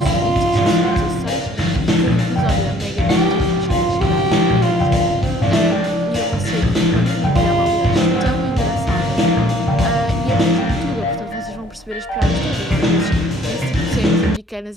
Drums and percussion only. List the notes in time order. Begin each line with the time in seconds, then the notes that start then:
0.06 kick, closed hi-hat
0.36 kick, closed hi-hat
0.55 snare
0.66 snare, closed hi-hat
0.96 kick, closed hi-hat
1.27 closed hi-hat
1.57 snare, open hi-hat
1.76 kick
1.88 snare, closed hi-hat
2.19 closed hi-hat
2.49 kick, closed hi-hat
2.80 closed hi-hat
2.98 kick, snare
3.10 snare, closed hi-hat
3.40 kick, snare, closed hi-hat
3.70 kick, closed hi-hat
4.01 kick, snare, open hi-hat
4.31 snare, closed hi-hat
4.62 closed hi-hat
4.92 kick, closed hi-hat
5.23 kick, closed hi-hat
5.41 snare
5.53 snare, closed hi-hat
5.84 closed hi-hat
6.14 closed hi-hat
6.45 snare, open hi-hat
6.62 kick
6.75 snare, closed hi-hat
7.06 closed hi-hat
7.35 kick, closed hi-hat
7.66 closed hi-hat
7.84 kick, snare
7.96 snare, closed hi-hat
8.26 kick, closed hi-hat
8.57 kick, closed hi-hat
8.87 kick, snare, open hi-hat
9.18 snare, closed hi-hat
9.49 closed hi-hat
9.79 kick, closed hi-hat
10.09 kick, closed hi-hat
10.28 snare
10.40 snare, closed hi-hat
10.70 kick, snare, closed hi-hat
12.22 kick, crash
12.41 closed hi-hat
12.53 closed hi-hat
12.71 kick, snare, closed hi-hat
12.83 snare
13.01 closed hi-hat
13.12 kick, snare, closed hi-hat
13.31 closed hi-hat
13.43 closed hi-hat
13.62 closed hi-hat
13.73 kick, snare, open hi-hat
13.91 closed hi-hat
14.04 snare
14.22 closed hi-hat